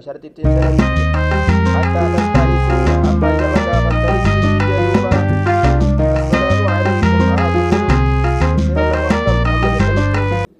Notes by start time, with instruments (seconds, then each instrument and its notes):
0.44 fingered electric bass C2, grand piano D#3 D#4 D#5, high conga, long guiro
0.62 high conga, high timbale
0.79 grand piano C4 C5 C6, trumpet D#5, high conga, high timbale, short guiro, claves
0.96 fingered electric bass D#2, short guiro
1.13 grand piano D#4 D#5 D#6, trumpet C5, high conga, high timbale, long guiro
1.31 grand piano G3 G4 G5, high conga, high timbale
1.47 fingered electric bass F2, trumpet A#4, high conga, high timbale, short guiro, claves
1.65 grand piano C4 C5 C6, short guiro
1.83 trumpet G#4, high conga, high timbale, long guiro, claves
2.00 grand piano F3 F4 F5, high conga
2.17 grand piano G#3 G#4 G#5, trumpet G#4, high conga, high timbale, short guiro
2.34 fingered electric bass C2, grand piano C4 C5 C6, high conga, low conga, high timbale, short guiro, claves
2.52 trombone section C4, high conga, long guiro
2.69 grand piano F4 F5 F6, high conga, high timbale
2.86 fingered electric bass D#2, grand piano C4 C5 C6, trombone section F4, high conga, high timbale, low timbale, short guiro, claves
3.04 high conga, short guiro
3.21 grand piano D#3 D#4 D#5, trumpet A#4, high conga, long guiro
3.38 trumpet C5, high conga, high timbale
3.55 grand piano A#3 A#4 A#5, trumpet D5, high conga, high timbale, short guiro, claves
3.73 fingered electric bass A#1, high conga, short guiro
3.90 grand piano D#4 D#5 D#6, trumpet D#5, high conga, high timbale, long guiro
4.08 grand piano G3 G4 G5, high conga, high timbale
4.24 fingered electric bass G1, trumpet D#5, high conga, high timbale, short guiro, claves
4.42 grand piano D4 D5 D6, high conga, short guiro
4.59 trumpet B4, high timbale, long guiro, claves
4.77 grand piano F3 F4 F5, high conga
4.94 grand piano B3 B4 B5, high conga, high timbale, short guiro
5.11 fingered electric bass G2, grand piano D4 D5 D6, trumpet G4, high conga, low conga, high timbale, short guiro, claves
5.28 high conga, low conga, long guiro
5.46 trombone section F4, grand piano F4 F5 F6, high conga, high timbale
5.63 fingered electric bass C2, grand piano D4 D5 D6, high conga, high timbale, low timbale, short guiro, claves
5.80 trombone section D4, high conga, short guiro
5.98 grand piano D#3 D#4 D#5, trombone section D#4, high conga, long guiro
6.16 high conga, high timbale
6.33 grand piano C4 C5 C6, trumpet D#5, high conga, high timbale, short guiro, claves
6.50 fingered electric bass G2, high conga, short guiro
6.67 grand piano D#4 D#5 D#6, trumpet C5, high conga, high timbale, long guiro
6.85 grand piano G3 G4 G5, high conga, high timbale
7.02 fingered electric bass F2, trumpet A#4, high conga, high timbale, short guiro, claves
7.19 grand piano C4 C5 C6, high conga, short guiro
7.36 trumpet G#4, high conga, high timbale, long guiro, claves
7.54 grand piano F3 F4 F5, high conga
7.71 grand piano G#3 G#4 G#5, trumpet G#4, high conga, high timbale, short guiro
7.88 fingered electric bass C2, grand piano C4 C5 C6, high conga, low conga, high timbale, short guiro, claves
8.06 high conga, long guiro
8.24 grand piano F4 F5 F6, high conga, high timbale
8.40 fingered electric bass D#2, grand piano C4 C5 C6, high conga, high timbale, short guiro, claves
8.58 high conga, short guiro
8.75 grand piano D#3 D#4 D#5, trumpet A#4, high conga, long guiro
8.93 trumpet C5, high conga, high timbale
9.10 grand piano A#3 A#4 A#5, trumpet D5, high conga, high timbale, short guiro, claves
9.27 fingered electric bass A#1, high conga, short guiro
9.44 grand piano D#4 D#5 D#6, trumpet D#5, high conga, high timbale, long guiro
9.62 grand piano G3 G4 G5, high conga, high timbale
9.79 fingered electric bass G1, trumpet C5, high conga, high timbale, short guiro, claves
9.96 grand piano D4 D5 D6, short guiro
10.14 trumpet B4, high conga, high timbale, long guiro, claves
10.31 grand piano F3 F4 F5, high conga